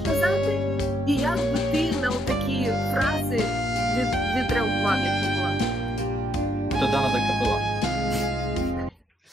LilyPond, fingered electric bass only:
\new Staff \with { instrumentName = "Fingered electric bass" } { \clef bass \time 6/8 \key g \phrygian \tempo 4. = 54 g,,4. bes,,4 f,,8 | g,,4. bes,,4 f,,8 | g,,4. bes,,4 g,,8 | aes,,4. c,4 f,,8 | }